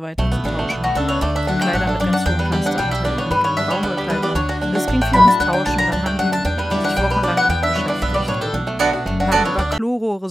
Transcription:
0.18 upright bass B1, steel-string acoustic guitar B2, five-string banjo A3
0.32 five-string banjo B3
0.43 upright bass A1, steel-string acoustic guitar D3 A3 B3 F#4, five-string banjo D4
0.59 five-string banjo A3
0.70 upright bass B1, steel-string acoustic guitar B2, five-string banjo B3
0.84 five-string banjo A3, mandolin F#4
0.95 upright bass C#2, steel-string acoustic guitar C#3, five-string banjo D4, mandolin A4
1.09 five-string banjo B3, mandolin C#5
1.21 upright bass D2, steel-string acoustic guitar D3, five-string banjo A3, mandolin D5
1.35 five-string banjo D4, mandolin E5
1.47 steel-string acoustic guitar F#3 A3 E4 F#4, five-string banjo D4, mandolin F#5
1.61 five-string banjo A3, mandolin G5
1.73 upright bass A1, steel-string acoustic guitar G2, five-string banjo D4, mandolin F#5
1.87 five-string banjo D4, mandolin A4
2.00 steel-string acoustic guitar F#2, five-string banjo D4, mandolin D5
2.13 five-string banjo D4, mandolin F#5
2.26 steel-string acoustic guitar E2, upright bass E2, five-string banjo D4, mandolin G5
2.39 five-string banjo G3, mandolin B4
2.52 steel-string acoustic guitar D3 G3 B3 E4, five-string banjo G4, mandolin D5
2.66 five-string banjo D4, mandolin F#5
2.78 upright bass B1, steel-string acoustic guitar B2, five-string banjo G3, mandolin G5
2.91 five-string banjo G4, mandolin E5
3.04 steel-string acoustic guitar D3 G3 B3 E4, five-string banjo D4, mandolin D5
3.18 five-string banjo B3, mandolin C#5
3.31 upright bass G2, steel-string acoustic guitar G2, five-string banjo G3, mandolin B4
3.44 five-string banjo B3, mandolin C#5
3.57 steel-string acoustic guitar D3 G3 B3 G4, five-string banjo D4, mandolin E5
3.71 five-string banjo G3, mandolin C#5
3.83 upright bass D2, steel-string acoustic guitar D3, five-string banjo B3, mandolin D5
3.97 five-string banjo G3, mandolin G4
4.09 steel-string acoustic guitar D3 G3 B3 G4, five-string banjo D4, mandolin B4
4.22 five-string banjo B3, steel-string acoustic guitar B3 G4, mandolin D5
4.35 upright bass D2, steel-string acoustic guitar D3, five-string banjo D4, mandolin C#5
4.49 five-string banjo D4, mandolin F#4
4.61 steel-string acoustic guitar F#3 A3 E4 F#4, five-string banjo D4
4.75 five-string banjo D4, steel-string acoustic guitar E4 F#4
4.88 upright bass A1, steel-string acoustic guitar A2, five-string banjo D4
5.01 five-string banjo A3, mandolin G5
5.13 steel-string acoustic guitar F#3 A3 E4 F#4, five-string banjo D4, mandolin B5
5.27 five-string banjo D4, steel-string acoustic guitar E4 F#4, mandolin A5
5.40 upright bass D2, steel-string acoustic guitar D3, five-string banjo D4, mandolin F#5
5.53 five-string banjo D4, mandolin G5
5.66 upright bass B1, steel-string acoustic guitar F#3 A3 E4 F#4, five-string banjo D4, mandolin A5
5.78 five-string banjo D4, mandolin A#5
5.92 upright bass C#2, steel-string acoustic guitar G2, five-string banjo D4, mandolin A5
6.06 five-string banjo A3, mandolin G5
6.19 upright bass D2, steel-string acoustic guitar F#2, five-string banjo D4, mandolin F#5
6.32 five-string banjo D4, mandolin A5
6.45 steel-string acoustic guitar E2, upright bass E2, five-string banjo D4, mandolin G5
6.58 five-string banjo G3, mandolin B4
6.70 steel-string acoustic guitar D3 G3 B3 E4, five-string banjo G4, mandolin D5
6.84 five-string banjo D4, mandolin F#5
6.96 upright bass B1, steel-string acoustic guitar B2, five-string banjo G3, mandolin G5
7.10 five-string banjo G4, mandolin B4
7.23 steel-string acoustic guitar D3 G3 B3 E4, five-string banjo D4, mandolin D5
7.37 five-string banjo B3, mandolin F#5
7.49 upright bass E2, steel-string acoustic guitar E2, five-string banjo B3, mandolin G5
7.62 five-string banjo D4, mandolin E5
7.75 steel-string acoustic guitar D3 G3 B3 E4, five-string banjo B3, mandolin C#5
7.88 five-string banjo D4, mandolin D5
8.02 upright bass B1, steel-string acoustic guitar G2, five-string banjo B3, mandolin E5
8.14 five-string banjo G3, mandolin D5
8.28 steel-string acoustic guitar A2, five-string banjo D4, mandolin C#5
8.41 five-string banjo G4, mandolin A4
8.53 upright bass B1, steel-string acoustic guitar B2, five-string banjo D4
8.67 five-string banjo A3
8.79 steel-string acoustic guitar D3 A3 B3 F#4, mandolin B3 F#4 D5 A5, five-string banjo D4
8.93 steel-string acoustic guitar B3 F#4, five-string banjo D4
9.06 upright bass F#1, steel-string acoustic guitar F#2, five-string banjo A3
9.20 five-string banjo D4, mandolin F#4
9.32 steel-string acoustic guitar D3 A3 B3 F#4, mandolin B3 F#4 A4 D5 A5, five-string banjo D4
9.45 five-string banjo B3, mandolin C#5
9.57 upright bass D2, steel-string acoustic guitar D3, five-string banjo D4, mandolin D5
9.72 five-string banjo A3, mandolin E5

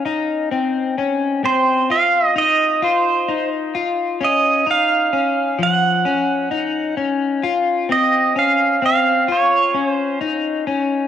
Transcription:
0.05 clean electric guitar D#4
0.51 clean electric guitar C4
0.98 clean electric guitar C#4
1.44 clean electric guitar C4, pedal steel guitar C5
1.90 clean electric guitar F4, pedal steel guitar F5
2.36 clean electric guitar D#4, pedal steel guitar D#5
2.82 clean electric guitar F4, pedal steel guitar C5
3.28 clean electric guitar D#4
3.75 clean electric guitar F4
4.21 clean electric guitar C#4, pedal steel guitar D#5
4.67 clean electric guitar D#4
4.71 pedal steel guitar F5
5.13 clean electric guitar C#4
5.59 clean electric guitar F3
5.63 pedal steel guitar F#5
6.05 clean electric guitar C#4
6.51 clean electric guitar D#4
6.97 clean electric guitar C#4
7.43 clean electric guitar F4
7.89 clean electric guitar C4, pedal steel guitar D#5
8.36 clean electric guitar C#4, pedal steel guitar F5
8.82 clean electric guitar C4, pedal steel guitar F5
9.28 clean electric guitar F4, pedal steel guitar C#5
9.74 clean electric guitar C#4
9.91 pedal steel guitar C5
10.21 clean electric guitar D#4
10.67 clean electric guitar C#4

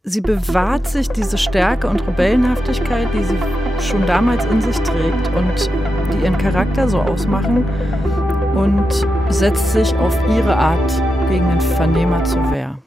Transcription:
0.24 analog synth bass E1, synth drone E2, ambient pad D4 E4 B4 F#5, synth arpeggio sound E4
0.37 synth arpeggio sound E4
0.49 synth arpeggio sound E4
0.61 synth arpeggio sound B4
0.73 synth arpeggio sound B3
0.86 synth arpeggio sound E4
0.94 ambient pad G4, synth arpeggio sound B4
1.10 synth arpeggio sound B4
1.22 synth arpeggio sound G4
1.35 synth arpeggio sound E4
1.46 synth arpeggio sound E5
1.58 synth arpeggio sound E4, ambient pad B4
1.71 synth arpeggio sound E4
1.83 synth arpeggio sound E4
1.95 synth arpeggio sound E4
2.08 synth arpeggio sound B4
2.20 synth arpeggio sound B3
2.32 synth arpeggio sound E4
2.44 synth arpeggio sound B4
2.57 synth arpeggio sound B4
2.68 synth arpeggio sound G4
2.81 synth arpeggio sound E4
2.93 synth arpeggio sound E5
3.05 synth arpeggio sound E4
3.17 synth arpeggio sound E4
3.30 synth arpeggio sound E4
3.41 synth arpeggio sound E4
3.54 synth arpeggio sound B4
3.66 synth arpeggio sound B3
3.78 synth arpeggio sound E4
3.90 synth arpeggio sound B4
4.03 synth arpeggio sound B4
4.15 analog synth bass G1, ambient pad G3 D4 A4, synth arpeggio sound G4
4.27 synth arpeggio sound E4
4.39 synth arpeggio sound E5
4.52 synth arpeggio sound E4
4.63 synth arpeggio sound E4
4.76 synth arpeggio sound E4
4.88 synth arpeggio sound E4
5.00 synth arpeggio sound B4
5.12 synth arpeggio sound B3
5.25 synth arpeggio sound E4
5.37 synth arpeggio sound B4
5.49 synth arpeggio sound B4
5.61 synth arpeggio sound G4
5.74 synth arpeggio sound E4
5.85 synth arpeggio sound E5
5.98 synth arpeggio sound E4
6.10 synth arpeggio sound E4
6.22 synth arpeggio sound E4
6.34 synth arpeggio sound E4
6.47 synth arpeggio sound B4
6.59 synth arpeggio sound B3
6.71 synth arpeggio sound E4
6.83 synth arpeggio sound B4
6.96 synth arpeggio sound B4
7.07 synth arpeggio sound G4
7.20 synth arpeggio sound E4
7.32 synth arpeggio sound B3
7.44 synth arpeggio sound E5
7.56 synth arpeggio sound B4
7.69 synth arpeggio sound D4
7.80 synth arpeggio sound B4
7.93 synth arpeggio sound E5
8.05 analog synth bass C2, ambient pad C4 E4 G4 D5, synth arpeggio sound E4, analog synth lead G4
8.14 synth arpeggio sound E4, ambient pad A4
8.29 synth arpeggio sound E4
8.42 synth arpeggio sound B4
8.54 synth arpeggio sound B3, ambient pad D5
8.66 synth arpeggio sound E4
8.78 analog synth lead G4, synth arpeggio sound B4
8.91 synth arpeggio sound B4
9.03 synth arpeggio sound G4
9.15 synth arpeggio sound E4
9.27 synth arpeggio sound E5
9.39 synth arpeggio sound E4
9.51 synth arpeggio sound E4
9.64 synth arpeggio sound E4
9.75 analog synth lead E4, synth arpeggio sound E4
9.88 synth arpeggio sound B4
10.00 synth arpeggio sound B3, ambient pad F#5
10.13 synth arpeggio sound E4
10.24 synth arpeggio sound B4
10.37 synth arpeggio sound B4
10.49 analog synth lead G4, synth arpeggio sound G4
10.61 synth arpeggio sound E4
10.73 synth arpeggio sound E5
10.86 synth arpeggio sound E4
10.98 synth arpeggio sound E4
11.10 synth arpeggio sound E4
11.22 synth arpeggio sound E4
11.35 synth arpeggio sound B4
11.46 synth arpeggio sound B3
11.59 synth arpeggio sound E4
11.71 synth arpeggio sound B4
11.83 synth arpeggio sound B4
11.95 analog synth bass A1, ambient pad A3 D4 E4 B4, synth arpeggio sound G4, analog synth lead A4
12.08 synth arpeggio sound E4
12.19 synth arpeggio sound E5
12.32 synth arpeggio sound E4
12.39 ambient pad C4
12.44 synth arpeggio sound E4

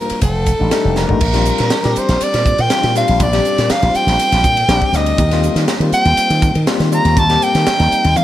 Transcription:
Already playing: tine electric piano G3 A#3 D4 F4
0.00 soprano saxophone A#4
0.10 muted slap bass stroke, ride
0.21 slap bass F1, soprano saxophone A4, kick, hi-hat pedal, ride
0.46 kick, hi-hat pedal, ride
0.59 slap bass A1, tine electric piano G3 A3 D4 D#4
0.70 tine electric piano G3 A3 D4 D#4, snare, hi-hat pedal, ride
0.85 slap bass F1
0.96 soprano saxophone A#4, snare, hi-hat pedal
1.08 slap bass A1, tine electric piano G3 A3 D4 D#4, floor tom
1.21 slap bass A#1, kick, crash
1.33 tine electric piano G3 C4 D4 F4, snare, ride
1.45 hi-hat pedal
1.58 slap bass A#2, snare, ride
1.70 snare, hi-hat pedal, ride
1.83 slap bass A#2, tine electric piano G3 C4 D4 G4, snare, ride
1.96 soprano saxophone C5, muted slap bass stroke, hi-hat pedal
2.09 slap bass A#1, snare, ride
2.21 soprano saxophone D5, muted slap bass stroke, hi-hat pedal, ride
2.34 slap bass A#2, snare, ride
2.46 kick, hi-hat pedal
2.58 slap bass A#2, soprano saxophone G5, ride
2.70 tine electric piano G3 C4 D4 F4, snare, hi-hat pedal, ride
2.83 slap bass A#2, snare, ride
2.95 tine electric piano G3 C4 D4 F4, soprano saxophone F5, snare, hi-hat pedal
3.08 slap bass A#1, ride
3.20 slap bass A#1, soprano saxophone D5, kick, hi-hat pedal, ride
3.32 tine electric piano G3 C4 D4 G4, snare, ride
3.45 hi-hat pedal
3.58 slap bass A#2, snare, ride
3.70 soprano saxophone F5, muted slap bass stroke, snare, hi-hat pedal, ride
3.82 slap bass A#1, tine electric piano G3 C4 D4 F4, ride
3.94 soprano saxophone G5, hi-hat pedal
4.07 slap bass A#1, snare, ride
4.19 hi-hat pedal, ride
4.32 slap bass A#1, snare, ride
4.44 slap bass A#2, kick, hi-hat pedal
4.57 ride
4.68 slap bass A#1, tine electric piano G3 C4 D4 G4, snare, hi-hat pedal, ride
4.81 kick, ride
4.93 slap bass D2, tine electric piano G3 C4 D4 G4, soprano saxophone D#5, snare, hi-hat pedal
5.06 ride
5.18 slap bass D#2, kick, hi-hat pedal, ride
5.31 tine electric piano G3 A#3 C4 F4, snare, ride
5.43 hi-hat pedal
5.56 slap bass D#3, snare, ride
5.68 snare, hi-hat pedal, ride
5.80 slap bass D#3, tine electric piano G3 A#3 C4 F4, ride
5.92 soprano saxophone G5, muted slap bass stroke, hi-hat pedal
6.05 slap bass D#2, ride
6.17 muted slap bass stroke, hi-hat pedal, ride
6.30 slap bass D#3, ride
6.42 kick, hi-hat pedal
6.55 slap bass D#3, ride
6.67 tine electric piano G3 A#3 C4 F4, snare, hi-hat pedal, ride
6.80 slap bass D#3, snare, ride
6.91 tine electric piano G3 A#3 C4 F4, soprano saxophone A#5, hi-hat pedal
7.05 slap bass D#2, ride
7.17 slap bass D#2, soprano saxophone A5, kick, hi-hat pedal, ride
7.29 tine electric piano G3 A#3 C4 G4, snare, ride
7.42 soprano saxophone G5, hi-hat pedal
7.55 slap bass D#3, snare, ride
7.66 muted slap bass stroke, snare, hi-hat pedal, ride
7.79 slap bass D#2, tine electric piano G3 A#3 C4 D#4, snare, ride
7.92 muted slap bass stroke, hi-hat pedal
8.04 slap bass D#2, ride
8.16 soprano saxophone F5, hi-hat pedal, high tom

